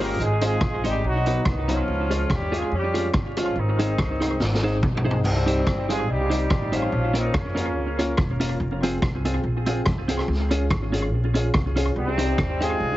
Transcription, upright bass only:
Already playing: G1
0.19 G#1
0.61 A#1
0.84 G#1
1.04 B1
1.46 C2
1.88 C#2
2.72 F2
3.14 G1
3.56 G#1
3.99 C2
4.40 G#1
4.83 B1
5.24 C2
5.67 G1
6.08 C2
6.50 A1
6.92 A#1
7.34 F2
7.77 C#2
8.18 E1
8.60 F1
9.02 C2
9.44 A#1
9.86 C2
10.28 C#2
10.70 G#1
11.13 A#1
11.55 C2
11.96 C2
12.80 C2

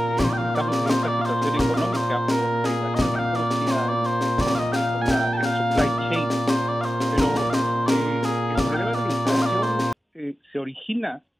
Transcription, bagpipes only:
Already playing: A#2 A#3 A#4
0.19 D5
0.24 C5
0.30 D5 G5
0.38 F5
0.55 D5
0.61 C5
0.68 D5
0.86 C5 F5
1.03 F5
1.07 D5
1.21 C5 F5
1.57 A#4 D5
1.74 D5 F5
1.93 C5 F5
2.31 A#4
2.66 G#4
2.94 D#5
3.01 D5
3.16 F5 G5
3.36 D5
3.71 C5
3.89 D5
4.06 C5
4.41 D5
4.55 D#5 F5
4.72 F5 G5
5.02 G#5
5.11 G5
5.33 A5
5.37 G5
5.46 F5
5.80 D5
5.98 F5
6.16 D5
6.50 C5
6.68 D5
6.81 C5 F5
7.20 A#4
7.37 D5
7.50 F5
7.54 C5
7.86 A#4 D5
8.25 G#4
8.55 F5
8.60 D5
8.74 F5 G5
8.94 D5
9.29 C5
9.42 D5 F5
9.63 C5

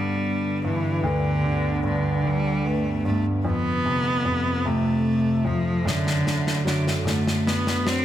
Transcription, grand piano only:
Already playing: G2 D3
0.64 G2
1.03 D2
1.44 D3
1.84 G2
2.23 D3
3.05 G2
3.45 F2
3.85 C3
4.25 F2
4.66 C3
5.45 F2
5.85 F#2
6.25 D3
6.65 F#3
7.05 D3
7.85 F#3

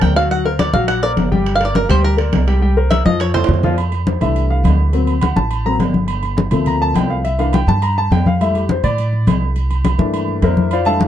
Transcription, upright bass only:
0.02 D2
0.73 A#1
1.17 G1
1.89 D2
2.32 C2
3.05 F2
3.48 F2
4.21 C2
4.64 D2
5.36 A1
5.79 G1
6.51 D2
6.94 C2
7.67 G2
8.11 F2
8.83 A2
9.27 C2
9.99 G2
10.42 F2

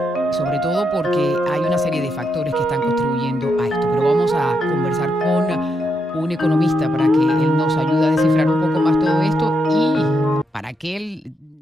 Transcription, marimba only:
Already playing: F3 D#5 F6
0.16 C4
0.46 D#5
0.75 D#6
1.05 F3 F4
1.34 F6
1.64 F3 D#5
1.93 C4
2.23 D#5
2.53 D#6
2.82 A#3
3.13 A#5
3.42 A#3 G#4
3.72 F3
4.01 G#4
4.32 G#5
4.61 F3 F4
4.92 F6
5.21 F3 D#5
5.51 C4
5.80 D#5
6.09 D#6
6.39 D#3 D#4
6.69 D#6
6.99 D#4 A#5
7.28 D#3 G#5
7.58 G#5
7.88 D#4 D#5
8.17 D#3 D#4
8.47 D#6
8.77 D#4 A#5
9.06 D#3 G#5
9.36 G#5
9.65 D#4 D#5
9.95 C#3 C4
10.24 C6

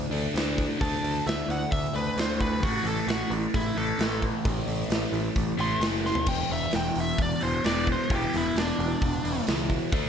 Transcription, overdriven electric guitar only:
Already playing: D3 A3 D4
0.11 D3 A3 D4
0.35 D3 A3 D4
0.78 D3 A3 D4
1.94 D3 A3 D4
2.17 D3 A3 D4
2.61 A2 E3 A3
3.76 A2 E3 A3
3.99 A2 E3 A3
4.46 A2 E3 A3
5.57 A2 E3 A3
5.80 A2 E3 A3
6.26 E2 B2 E3
7.41 E2 B2 E3
7.63 E2 B2 E3
8.09 E2 B2 E3
9.23 E2 B2 E3
9.46 E2 B2 E3
9.92 D3 A3 D4

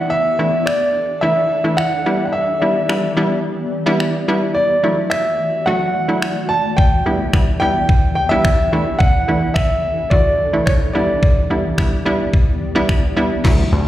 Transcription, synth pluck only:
Already playing: E3 A3 D4 E4
0.39 E3 A3 D4 E4
1.22 E3 A3 D4 E4
1.64 E3 A3 D4 E4
2.06 G3 B3 D4 E4
2.62 G3 B3 D4 E4
2.89 G3 B3 D4 E4
3.17 G3 B3 D4 E4
3.86 G3 B3 D4 E4
4.28 G3 B3 D4 E4
4.83 F#3 A3 D4 E4
5.67 F#3 A3 D4 F#4
6.08 F#3 A3 D4 E4
7.06 G3 B3 D4 E4
7.34 G3 B3 D4 E4
7.61 G3 B3 D4 E4
8.31 G3 B3 D4 E4
8.73 E3 A3 D4 E4
9.28 E3 A3 D4 E4
10.11 E3 A3 D4 F#4
10.53 E3 A3 D4 E4
10.95 G3 B3 D4 E4
11.50 G3 B3 D4 E4
11.78 G3 B3 D4 E4
12.05 G3 B3 D4 E4
12.75 G3 B3 D4 E4
13.16 G3 B3 D4 E4
13.44 F#3 A3 D4 E4

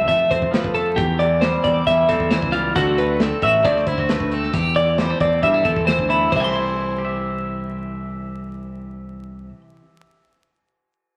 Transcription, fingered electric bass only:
0.08 F2
0.31 F2
0.42 F2
0.65 F2
0.98 E2
1.64 E2
1.87 E2
2.09 E2
2.20 E2
2.42 C#2
2.76 D2
3.43 A1
3.65 D2
3.87 D2
3.98 D2
4.20 D2
4.54 E2
5.21 E2
5.42 G2
5.65 E2
5.76 E2
5.99 D2
6.33 C2

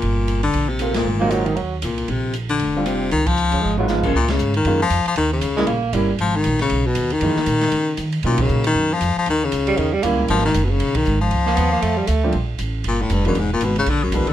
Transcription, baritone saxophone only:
Already playing: A#2
0.43 D3
0.69 C3
0.95 A#2
1.84 A#2
2.10 C3
2.50 D3
2.86 C3
3.12 D#3
3.27 F3
4.16 A#2
4.31 C#3
4.56 D#3
4.82 F3
5.07 F3
5.18 D#3
5.33 C#3
6.21 F3
6.36 D#3
6.61 C#3
6.87 B2
7.12 D#3
8.26 A#2
8.42 C#3
8.67 D#3
8.94 F3
9.18 F3
9.30 D#3
9.44 C#3
10.30 F3
10.45 D#3
10.64 B2
10.70 C#3
10.96 D#3
11.21 F3
12.88 A#2
13.02 A2
13.13 G2
13.27 F#2
13.39 G#2
13.53 A#2
13.64 B2
13.78 C#3
13.90 D3
14.03 F#2
14.15 B2
14.29 D3

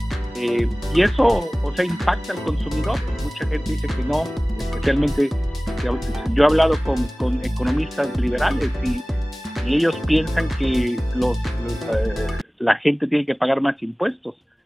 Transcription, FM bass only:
Already playing: A1
0.59 G1
0.82 G1
1.19 B1
1.30 D1
2.48 A1
2.71 A1
3.08 C2
3.19 G1
3.66 A1
4.37 E1
4.60 E1
4.97 G1
5.08 D1
5.44 E1
6.02 E1
6.26 A1
6.49 A1
6.85 C2
6.97 G1
7.44 A1
8.15 G1
8.38 G1
8.74 B1
8.86 D1
10.04 A1
10.27 A1
10.63 C2
10.74 G1
11.22 A1
11.93 E1
12.16 E1

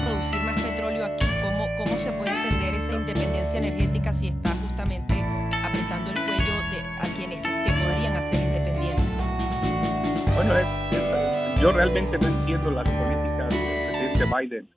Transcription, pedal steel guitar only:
Already playing: F#4 A4 D5
5.10 E4 A4 D5
5.32 C#5
7.68 E4 A4 C#5
7.90 F#4 D5
10.27 G4 A4 D5
10.53 B4
12.86 G4 A4 D5
13.06 F#4

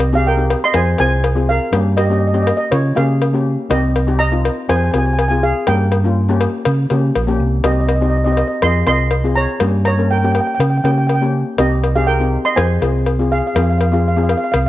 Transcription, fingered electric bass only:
Already playing: C2
0.74 F2
1.00 C2
1.73 G2
2.72 C#3
2.97 C#3
3.71 C2
4.69 F2
4.94 C2
5.68 G2
6.66 C#3
6.91 C#3
7.16 A#1
7.40 C2
7.64 C2
8.63 F2
8.87 C2
9.61 G2
10.60 C#3
10.84 C#3
11.59 C2
12.58 F2
12.82 C2
13.56 F2
14.54 C2

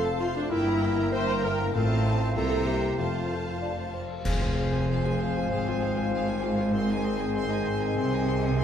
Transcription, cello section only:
Already playing: F2
0.51 G2
1.74 A2
2.36 C3
2.99 F2
4.25 F2
5.49 G#2
7.97 C3

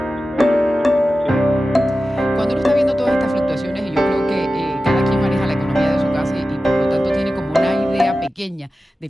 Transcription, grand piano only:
Already playing: D#2 A#2 A#3 D#4 F4 G4 A#4 C5
0.38 A#3 D#4 F4 G4 A4
1.28 C2 G2 G3 C4 D4 G4 C5
2.17 G3 C4 D4 G4 C5
3.07 G3 C4 D4 G4 C5
3.96 G3 C4 D4 G4 A4
4.86 C2 G2 G3 C4 D4 G4 C5
5.75 G3 C4 D4 G4 C5
6.65 G3 C4 D4 G4 C5
7.10 D5
7.54 G3 C4 D4 G4 C5 F5
7.99 G5

